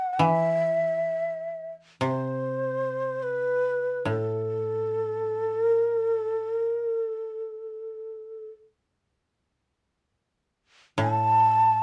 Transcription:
Already playing: F#5
0.13 F#5
0.19 E3 E5
2.01 C3
2.05 C5
3.23 B4
4.05 A2 A4
5.64 A#4
6.07 A4
6.53 A#4
6.95 A4
10.98 A2 A5

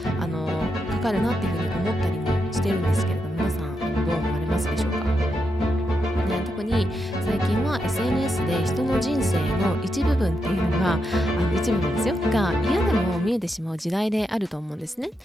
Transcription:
0.04 F#1 F#2 A3 F#4
0.47 F#2 A3 F#4 C#5
0.60 F#1 F#2 A3 F#4
0.74 F#2 A3 F#4 C#5
0.87 F#1 F#2 A3 C#4 A4
1.15 F#1 F#2 A3 F#4
1.29 F#2 A3 F#4 C#5
1.43 F#1 F#2 A3 C#4 A4
1.56 F#2 A3 F#4 C#5
1.70 F#1 F#2 A3 F#4
1.85 F#2 A3 F#4 C#5
1.99 F#1 F#2 A3 C#4 A4
2.26 F#1 F#2 A3 F#4
2.55 F#1 F#2 A3 C#4 A4
2.68 F#2 A3 F#4 C#5
2.82 F#1 F#2 A3 F#4
2.96 F#2 A3 F#4 C#5
3.38 D2 A3 F4
3.80 D2 A3 F4 D5
3.95 D2 A3 F4
4.08 D2 A3 F4 D5
4.22 D2 A3 D4 A4
4.49 D2 A3 F4
4.64 D2 A3 F4 D5
4.78 D2 A3 D4 A4
4.91 D2 A3 F4 D5
5.04 D2 A3 F4
5.18 D2 A3 F4 D5
5.32 D2 A3 D4 A4
5.60 D2 A3 F4
5.88 D2 A3 D4 A4
6.01 D2 A3 F4 D5
6.15 D2 A3 F4
6.29 D2 A3 F4 D5
6.71 F#1 F#2 A3 F#4
7.12 F#2 A3 F#4 C#5
7.25 F#1 F#2 A3 F#4
7.39 F#2 A3 F#4 C#5
7.52 F#1 F#2 A3 C#4 A4
7.79 F#1 F#2 A3 F#4
7.94 F#2 A3 F#4 C#5
8.07 F#1 F#2 A3 C#4 A4
8.21 F#2 A3 F#4 C#5
8.35 F#1 F#2 A3 F#4
8.50 F#2 A3 F#4 C#5
8.63 F#1 F#2 A3 A4
8.67 C#4
8.90 F#1 F#2 A3 F#4
9.18 F#1 F#2 A3 C#4 A4
9.31 F#2 A3 F#4 C#5
9.45 F#1 F#2 A3 F#4
9.50 A3
9.59 F#2 A3 F#4 C#5
10.01 D2 A3 F4
10.43 D2 A3 F4 D5
10.57 D2 A3 F4
10.71 D2 A3 F4 D5
10.85 D2 A3 D4 A4
11.12 D2 A3 F4
11.26 D2 A3 F4 D5
11.40 D2 A3 D4 A4
11.54 D2 A3 F4 D5
11.67 D2 A3 F4
11.81 D2 A3 F4 D5
11.95 D2 A3 D4 A4
12.21 D2 A3 F4
12.49 D2 A3 D4 A4
12.64 D2 A3 F4 D5
12.78 D2 A3 F4
12.93 D2 A3 F4 D5

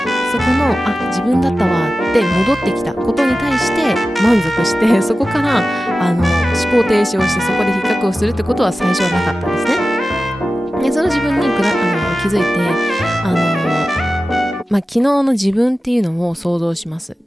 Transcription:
0.04 G3 A3 B3 D4 F#4 B4
0.37 E1 E2 A4
0.68 G3 A3 B3 D4 F#4 G4
1.00 G3 A3 B3 D4 F#4
1.32 F2 F3
1.58 A4
1.66 G3 A#3 D4 D#4 F4
1.98 G3 A#3 D4 D#4 F4 A#4
2.21 C5
2.30 C2
2.62 G3 A#3 D4 D#4 F4
2.97 G3 A#3 D4 D#4 F4
3.18 F4
3.29 C2
3.50 A4
3.60 G3 A#3 D4 D#4 F4
3.83 G4
3.92 G3 A#3 D4 D#4 F4 A4
4.15 A#4
4.25 C2
4.56 G3 A#3 D4 D#4 F4
4.89 G3 A#3 D4 D#4 F4
5.22 A1 A4
5.46 F#4
5.54 G3 A3 B3 D4 F#4
5.86 G3 A3 B3 D4 F#4
5.91 E4
6.18 E1 E2
6.23 D5
6.44 B4
6.51 G3 A3 B3 D4 F#4
6.83 G3 A3 B3 D4 F#4
6.87 A4
7.18 E1 E2 D5
7.39 B4
7.49 G3 A3 B3 D4 F#4
7.82 G3 A3 B3 D4 F#4 B4
8.15 E1
8.47 G3 A3 B3 D4 F#4
8.80 G3 A3 B3 D4 F#4 D5
8.99 B4
9.12 F2 A#4
9.33 D#4
9.43 G3 A#3 D4 D#4 F4 G4
9.65 A#4
9.77 G3 A#3 D4 D#4 F4 A4
9.99 C5
10.10 C2
10.40 G3 A#3 D4 D#4 F4
10.73 G3 A#3 D4 D#4 F4
11.05 C2
11.10 A#4
11.29 D#4
11.36 G3 A#3 D4 D#4 F4
11.42 G4
11.62 A#4
11.70 G3 A#3 D4 D#4 F4
11.75 A4
11.94 F4
12.01 C2
12.35 G3 A#3 D4 D#4 F4
12.40 D5
12.59 A#4
12.65 G3 A#3 D4 D#4 F4
12.70 D5
12.90 C5
12.99 A1 E5
13.31 G3 A3 B3 D4 F#4
13.35 E5
13.55 C#5
13.64 G3 A3 B3 D4 F#4 E5
13.88 D5
13.95 E1
13.99 F#5
14.29 G3 A3 B3 D4 F#4 F#5
14.53 D5
14.59 G3 A3 B3 D4 F#4

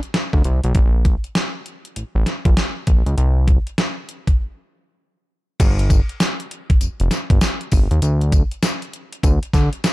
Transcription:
0.03 closed hi-hat
0.14 snare, closed hi-hat
0.33 D2, kick
0.44 C2, closed hi-hat
0.64 B1, closed hi-hat
0.75 A#1, kick, closed hi-hat
1.05 kick, closed hi-hat
1.24 closed hi-hat
1.35 snare, closed hi-hat
1.66 closed hi-hat
1.85 closed hi-hat
1.96 A1, closed hi-hat
2.15 A1
2.26 snare, closed hi-hat
2.45 A#1, kick, closed hi-hat
2.57 snare, closed hi-hat
2.87 A#1, kick, closed hi-hat
3.06 C#2, closed hi-hat
3.18 C2, closed hi-hat
3.48 kick, closed hi-hat
3.67 closed hi-hat
3.78 snare, closed hi-hat
4.09 closed hi-hat
4.27 kick, closed hi-hat
5.60 G1, kick, closed hi-hat, crash, tambourine
5.79 closed hi-hat
5.90 kick, closed hi-hat, tambourine
6.09 closed hi-hat
6.20 snare, closed hi-hat, tambourine
6.40 closed hi-hat
6.51 closed hi-hat
6.70 kick, closed hi-hat
6.81 F1, closed hi-hat, tambourine
7.00 F1, closed hi-hat
7.11 snare, closed hi-hat, tambourine
7.30 G1, kick, closed hi-hat
7.41 snare, closed hi-hat, tambourine
7.61 closed hi-hat
7.72 G1, kick, open hi-hat, tambourine
7.91 D#2, closed hi-hat
8.02 D2, closed hi-hat, tambourine
8.21 closed hi-hat
8.32 kick, closed hi-hat, tambourine
8.51 closed hi-hat
8.62 snare, closed hi-hat, tambourine
8.82 closed hi-hat
8.93 closed hi-hat
9.13 closed hi-hat
9.23 D2, kick, closed hi-hat, tambourine
9.43 closed hi-hat
9.53 D3, kick, snare, closed hi-hat, tambourine
9.73 closed hi-hat
9.84 snare, closed hi-hat, tambourine

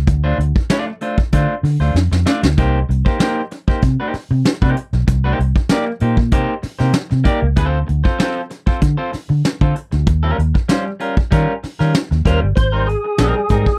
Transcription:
0.07 D2, muted clean electric guitar stroke, kick, closed hi-hat
0.24 A3 D4 F4 C5
0.38 D2, muted clean electric guitar stroke, closed hi-hat
0.56 muted clean electric guitar stroke, kick
0.69 A3 D4 F4 D5, snare, closed hi-hat
0.87 muted clean electric guitar stroke
1.01 A3 D4 F4 C5, closed hi-hat
1.18 kick
1.32 D3 A3 D4 F4 C5, kick, closed hi-hat
1.63 D3, muted clean electric guitar stroke, snare, open hi-hat
1.80 D2 A3 D4 F4 C5, snare
1.94 F2, snare
2.12 F2, muted clean electric guitar stroke, snare
2.26 A3 D4 F4 D5, snare
2.43 D2, muted clean electric guitar stroke, snare
2.58 C2 A#3 D#4 G4 C5, kick, closed hi-hat
2.89 C2, muted clean electric guitar stroke, closed hi-hat
3.05 A#3 D#4 G4 C5, kick
3.19 A#3 D#4 G4 C5, snare, closed hi-hat
3.51 muted clean electric guitar stroke, snare, closed hi-hat
3.68 A#3 D#4 G4 C5, kick
3.82 C3, muted clean electric guitar stroke, kick, closed hi-hat
4.00 A#3 D#4 G4 C5
4.14 muted fingered electric bass stroke, muted clean electric guitar stroke, snare, open hi-hat
4.31 C3, muted clean electric guitar stroke
4.45 muted clean electric guitar stroke, snare, closed hi-hat
4.62 C3 A#3 D#4 G4 C5, kick
4.76 muted clean electric guitar stroke, closed hi-hat
4.93 B1, muted clean electric guitar stroke, snare
5.07 C2, muted clean electric guitar stroke, kick, closed hi-hat
5.24 A#3 D#4 G4 C5
5.39 C2, muted clean electric guitar stroke, closed hi-hat
5.56 muted clean electric guitar stroke, kick
5.69 A#3 D#4 G4 D5, snare, closed hi-hat
5.87 muted clean electric guitar stroke
6.00 A#2 A#3 D#4 G4 C5, closed hi-hat
6.17 muted clean electric guitar stroke, kick
6.31 C3 A#3 D#4 G4 C5, kick, closed hi-hat
6.62 muted clean electric guitar stroke, muted fingered electric bass stroke, snare, open hi-hat
6.79 C3 A#3 D#4 G4 C5, snare
6.93 snare, closed hi-hat
7.10 C3, muted clean electric guitar stroke, snare
7.24 A#3 D#4 G4 D5, kick, snare, closed hi-hat
7.41 C#2, muted clean electric guitar stroke
7.56 D2 C4 F4 A4 C5, kick, closed hi-hat
7.87 D2, muted clean electric guitar stroke, closed hi-hat
8.04 C4 F4 A4 C5, kick
8.19 C4 F4 A4 C5, snare, closed hi-hat
8.50 muted clean electric guitar stroke, snare, closed hi-hat
8.66 C4 F4 A4 C5, kick
8.81 D3, muted clean electric guitar stroke, kick, closed hi-hat
8.97 C4 F4 A4 C5
9.12 muted clean electric guitar stroke, muted fingered electric bass stroke, snare, open hi-hat
9.29 D3, muted clean electric guitar stroke
9.44 muted clean electric guitar stroke, snare, closed hi-hat
9.61 D3 C4 F4 A4 C5, kick
9.75 muted clean electric guitar stroke, closed hi-hat
9.92 D2, muted clean electric guitar stroke, snare
10.06 D#2, muted clean electric guitar stroke, kick, closed hi-hat
10.23 G3 C#4 F4 A#4
10.38 D#2, muted clean electric guitar stroke, closed hi-hat
10.54 muted clean electric guitar stroke, kick
10.68 G3 C#4 F4 C5, snare, closed hi-hat
10.85 muted clean electric guitar stroke
11.00 G3 C#4 F4 A#4, closed hi-hat
11.17 muted clean electric guitar stroke, kick
11.31 D#3 G3 C#4 F4 A#4, kick, closed hi-hat
11.63 muted clean electric guitar stroke, muted fingered electric bass stroke, snare, open hi-hat
11.79 D#3 G3 C#4 F4 A#4, snare
11.94 muted clean electric guitar stroke, snare, closed hi-hat
12.11 D#2, muted clean electric guitar stroke, snare
12.25 D#2 G3 C#4 F4 A#4 C5, kick, snare, closed hi-hat
12.42 G1, muted clean electric guitar stroke
12.56 G#1 C5, muted clean electric guitar stroke, kick, closed hi-hat
12.72 G3 C4 D#4 A#4
12.87 G#4, muted clean electric guitar stroke, closed hi-hat
13.04 muted clean electric guitar stroke
13.18 A#1 G3 C4 D#4 A#4, snare, closed hi-hat
13.36 muted clean electric guitar stroke
13.49 G#2 G3 C4 D#4 A#4, kick, snare, closed hi-hat
13.66 muted clean electric guitar stroke, kick

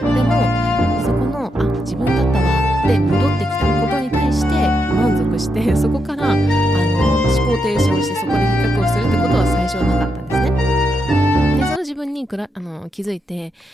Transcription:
0.01 A#1 A#2 D3 G#3 A#3 D4 D5
0.05 F4
0.28 F4 F5
0.77 F1 F2 D3 G#3 A#3 F4
1.04 A#1 A#2 D#3 G3 A#3 G4
1.54 A#1 A#2 D#3 G3 A#3 G4
1.80 A#1
1.88 A1
1.94 A#1
2.00 B1
2.05 C2 C3 E3 G3 C4 G4 G5
2.32 A4 A5
2.83 G1 G2 E3 G3 C4 G4 G5
3.09 G1 G2 D3 G3 A#3 F4 G4 F5
3.49 F4 F5
3.61 D2 D3 G3 A#3 G4
3.87 G4 G5
4.12 D2 D3 F#3 A3 F#4 A4 A5
4.39 F#4 F#5
4.89 A1 A2 D3 F#3 A3
4.93 F#4
5.67 D2 D3 F#3 A3 F#4
6.19 G1 G2 D3 G3 A#3 G4 G5
6.46 A#4 A#5
6.97 D2 D3 G3 A#3 G4 C5 C6
7.24 C2 C3 D#3 G3 C4 G4
7.49 A#4 A#5
7.75 G1 G2 D#3 G3 C4 G4 C5 C6
7.88 A#4 A#5
8.15 A4 A5
8.25 A#1 A#2 D3 A#3 C4 F4 G4
8.29 G5
8.79 F4 F5
9.04 F1 F2 D3 A#3 C4 F4
9.29 B1 B2 D3 G3 B3 G4
9.80 B1 B2 D3 G3 B3 G4
10.30 C2 C3 D#3 G3 C4 G4 G5
10.57 A#4 A#5
11.08 G1 G2 D#3 G3 C4 G4 A4 A5
11.34 D2 D3 A3 C4 F#4
11.60 F#4 F#5

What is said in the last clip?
でも、そこの、あ、自分だったわって戻ってきたことに対して満足して、 そこから、あの、思考停止をしてそこで比較をするってことは最初はなかったんですね。で、その自分にくらあの気づいて、